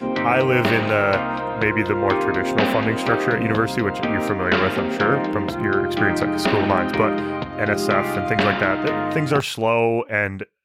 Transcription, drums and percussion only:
0.16 closed hi-hat loud
0.41 closed hi-hat soft
0.65 snare loud
0.65 closed hi-hat medium
0.89 closed hi-hat soft
1.13 closed hi-hat loud
1.37 closed hi-hat soft
1.61 kick loud
1.61 closed hi-hat medium
1.86 closed hi-hat soft
2.10 closed hi-hat loud
2.34 closed hi-hat soft
2.58 snare loud
2.58 closed hi-hat medium
2.83 closed hi-hat soft
3.07 kick medium
3.07 snare soft
3.07 closed hi-hat loud
3.31 closed hi-hat soft
3.55 kick loud
3.55 closed hi-hat medium
3.79 closed hi-hat soft
4.03 kick medium
4.03 closed hi-hat loud
4.28 closed hi-hat soft
4.52 snare loud
4.52 closed hi-hat medium
4.76 closed hi-hat soft
5.00 closed hi-hat loud
5.24 closed hi-hat soft
5.48 kick loud
5.48 closed hi-hat medium
5.73 closed hi-hat soft
5.97 closed hi-hat loud
6.21 closed hi-hat soft
6.45 snare loud
6.45 closed hi-hat medium
6.70 closed hi-hat soft
6.94 kick medium
6.94 closed hi-hat loud
7.18 closed hi-hat soft
7.42 kick loud
7.42 closed hi-hat medium
7.66 closed hi-hat soft
7.91 closed hi-hat medium
8.15 closed hi-hat soft
8.39 snare loud
8.39 closed hi-hat medium
8.63 closed hi-hat soft
8.87 closed hi-hat loud
9.11 closed hi-hat soft
9.36 kick loud
9.36 closed hi-hat medium

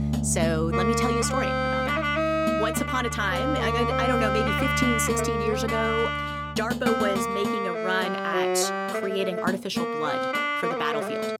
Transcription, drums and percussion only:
0.13 riq medium
0.42 riq medium
1.02 riq soft
1.30 riq soft
1.88 riq soft
2.04 riq soft
2.47 riq medium
2.77 riq medium
3.36 riq soft
3.66 riq soft
4.23 riq soft
4.38 riq soft
4.82 riq medium
5.10 riq medium
5.40 riq soft
5.55 riq soft
5.68 riq medium
5.84 riq soft
5.99 riq soft
6.27 riq soft
6.56 riq medium
6.70 riq medium
6.86 riq medium
7.00 riq medium
7.15 riq medium
7.31 riq soft
7.45 riq medium
7.88 riq soft
8.01 riq medium
8.88 riq medium
9.03 riq soft
9.47 riq medium
9.76 riq medium
10.21 riq soft
10.35 riq medium
11.22 riq soft

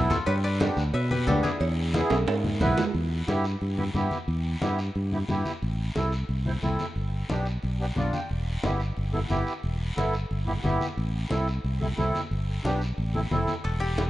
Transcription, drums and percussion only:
0.10 high conga medium
0.10 low conga medium
0.10 short guiro medium
0.27 cowbell loud
0.27 high conga soft
0.27 long guiro medium
0.60 cowbell medium
0.60 high conga loud
0.60 short guiro medium
0.77 short guiro medium
0.94 cowbell medium
0.94 high conga soft
0.94 long guiro medium
1.11 high conga medium
1.27 cowbell medium
1.27 high conga medium
1.27 low timbale medium
1.27 short guiro medium
1.44 high conga medium
1.44 short guiro medium
1.60 cowbell loud
1.60 high conga soft
1.60 long guiro medium
1.94 cowbell medium
1.94 high conga medium
1.94 short guiro medium
2.10 high timbale medium
2.10 short guiro medium
2.27 cowbell medium
2.27 high conga soft
2.27 high timbale loud
2.27 long guiro medium
2.44 high conga medium
2.60 cowbell medium
2.60 high conga medium
2.60 low conga medium
2.60 low timbale medium
2.60 short guiro medium
2.77 high conga medium
2.77 low timbale loud
2.77 short guiro medium
2.95 high conga soft
2.95 long guiro medium
3.28 high conga medium
3.28 short guiro medium
3.44 short guiro medium
3.61 high conga soft
3.61 long guiro medium
3.78 high conga medium
3.95 high conga medium
3.95 short guiro medium
4.11 high conga medium
4.11 short guiro medium
4.28 high conga soft
4.28 long guiro medium
4.62 high conga medium
4.62 short guiro medium
4.79 short guiro medium
4.95 high conga soft
4.95 long guiro medium
5.12 high conga medium
5.29 high conga medium
5.29 short guiro medium
5.45 high conga medium
5.45 short guiro medium
5.62 high conga soft
5.62 long guiro medium
5.96 high conga medium
5.96 short guiro medium
6.12 short guiro medium
6.29 high conga soft
6.29 long guiro medium
6.46 high conga medium
6.63 high conga medium
6.63 short guiro medium
6.79 high conga medium
6.79 short guiro medium
6.95 high conga soft
6.95 long guiro medium
7.29 high conga medium
7.29 short guiro medium
7.46 short guiro medium
7.63 high conga soft
7.63 long guiro medium
7.96 high conga medium
7.96 short guiro medium
8.13 high conga medium
8.13 short guiro medium
8.29 high conga soft
8.29 long guiro medium
8.63 high conga medium
8.63 short guiro medium
8.80 short guiro medium
8.97 high conga soft
8.97 long guiro medium
9.14 high conga medium
9.30 high conga medium
9.30 short guiro medium
9.47 short guiro medium
9.63 high conga soft
9.63 long guiro medium
9.97 high conga medium
9.97 short guiro medium
10.14 short guiro medium
10.31 high conga soft
10.31 long guiro medium
10.48 high conga medium
10.64 high conga medium
10.64 short guiro medium
10.81 high conga medium
10.81 short guiro medium
10.98 high conga soft
10.98 long guiro medium
11.31 high conga medium
11.31 short guiro medium
11.48 short guiro medium
11.64 high conga soft
11.64 long guiro medium
11.81 high conga medium
11.98 high conga medium
11.98 short guiro medium
12.15 high conga medium
12.15 short guiro medium
12.31 high conga soft
12.31 long guiro medium
12.65 high conga medium
12.65 short guiro medium
12.81 short guiro medium
12.98 high conga soft
12.98 long guiro medium
13.14 high conga medium
13.31 high conga medium
13.31 short guiro medium
13.47 high conga medium
13.47 short guiro medium
13.64 high conga soft
13.64 high timbale medium
13.64 long guiro medium
13.97 high conga medium
13.97 high timbale medium
13.97 short guiro medium

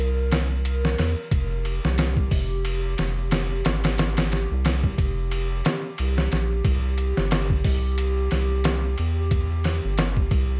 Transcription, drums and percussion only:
0.31 snare loud
0.31 ride medium
0.65 ride medium
0.85 snare medium
0.98 snare medium
0.98 ride medium
1.31 kick loud
1.31 ride medium
1.31 shaker medium
1.50 shaker soft
1.65 ride medium
1.65 shaker medium
1.84 snare medium
1.84 shaker soft
1.98 snare loud
1.98 ride medium
1.98 shaker soft
2.17 kick medium
2.17 shaker soft
2.31 kick medium
2.31 open hi-hat medium
2.31 shaker loud
2.51 shaker soft
2.65 ride medium
2.65 shaker soft
2.83 shaker soft
2.98 snare soft
2.98 ride medium
2.98 shaker medium
3.18 shaker soft
3.31 snare loud
3.31 ride medium
3.31 shaker soft
3.51 shaker soft
3.65 snare loud
3.65 ride medium
3.65 shaker loud
3.84 snare loud
3.84 ride medium
3.84 shaker soft
3.98 snare loud
3.98 ride medium
3.98 shaker medium
4.16 snare loud
4.16 ride medium
4.16 shaker soft
4.31 snare soft
4.31 ride medium
4.31 shaker medium
4.50 shaker soft
4.65 snare loud
4.65 ride medium
4.65 shaker medium
4.84 kick medium
4.84 shaker soft
4.98 kick medium
4.98 ride medium
4.98 shaker loud
5.16 shaker soft
5.31 ride medium
5.31 shaker medium
5.49 shaker soft
5.64 snare loud
5.64 ride medium
5.64 shaker loud
5.83 shaker soft
5.98 ride medium
5.98 shaker soft
6.16 snare medium
6.16 shaker soft
6.32 snare medium
6.32 ride medium
6.32 shaker medium
6.50 shaker soft
6.65 kick loud
6.65 ride medium
6.65 shaker medium
6.84 shaker soft
6.97 ride medium
6.97 shaker medium
7.16 snare medium
7.16 shaker soft
7.31 snare loud
7.31 ride medium
7.31 shaker soft
7.50 kick medium
7.50 shaker soft
7.64 kick medium
7.64 open hi-hat medium
7.64 shaker medium
7.84 shaker soft
7.97 ride medium
7.97 shaker soft
8.18 shaker soft
8.31 snare soft
8.31 ride medium
8.31 shaker medium
8.51 shaker soft
8.64 snare loud
8.64 ride medium
8.64 shaker soft
8.84 shaker soft
8.98 ride medium
8.98 shaker medium
9.17 shaker soft
9.31 kick loud
9.31 ride medium
9.31 shaker medium
9.50 shaker soft
9.64 snare medium
9.64 ride medium
9.64 shaker medium
9.84 shaker soft
9.98 snare loud
9.98 ride medium
9.98 shaker soft
10.17 kick medium
10.17 shaker soft
10.31 kick medium
10.31 ride medium
10.31 shaker medium
10.51 shaker soft

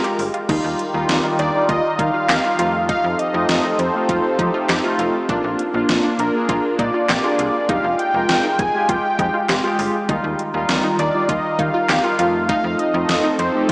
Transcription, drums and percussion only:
0.04 closed hi-hat medium
0.19 open hi-hat medium
0.34 closed hi-hat soft
0.49 kick loud
0.49 closed hi-hat medium
0.49 crash loud
0.79 closed hi-hat medium
1.09 snare loud
1.09 closed hi-hat medium
1.39 closed hi-hat medium
1.69 kick medium
1.69 closed hi-hat medium
1.99 kick loud
1.99 closed hi-hat medium
2.29 snare loud
2.29 clap medium
2.29 closed hi-hat medium
2.59 closed hi-hat medium
2.89 kick loud
2.89 closed hi-hat medium
3.19 closed hi-hat medium
3.49 snare loud
3.49 closed hi-hat medium
3.79 closed hi-hat medium
4.09 kick medium
4.09 closed hi-hat medium
4.39 kick medium
4.39 closed hi-hat medium
4.69 snare loud
4.69 clap medium
4.69 closed hi-hat medium
4.99 closed hi-hat medium
5.29 kick loud
5.29 closed hi-hat medium
5.59 closed hi-hat medium
5.89 snare loud
5.89 closed hi-hat medium
6.19 closed hi-hat medium
6.49 kick medium
6.49 closed hi-hat medium
6.79 kick loud
6.79 closed hi-hat medium
7.09 snare loud
7.09 clap medium
7.09 closed hi-hat medium
7.39 closed hi-hat medium
7.69 kick loud
7.69 closed hi-hat medium
7.99 closed hi-hat medium
8.29 snare loud
8.29 closed hi-hat medium
8.59 kick loud
8.59 closed hi-hat medium
8.89 kick medium
8.89 closed hi-hat medium
9.19 kick medium
9.19 closed hi-hat medium
9.49 snare loud
9.49 clap medium
9.49 closed hi-hat medium
9.79 open hi-hat medium
10.09 kick loud
10.09 closed hi-hat medium
10.39 closed hi-hat medium
10.69 snare loud
10.69 closed hi-hat medium
10.99 closed hi-hat medium
11.29 kick medium
11.29 closed hi-hat medium
11.59 kick medium
11.59 closed hi-hat medium
11.89 snare loud
11.89 clap medium
11.89 closed hi-hat medium
12.19 closed hi-hat medium
12.49 kick loud
12.49 closed hi-hat medium
12.79 closed hi-hat medium
13.09 snare loud
13.09 closed hi-hat medium
13.39 closed hi-hat medium

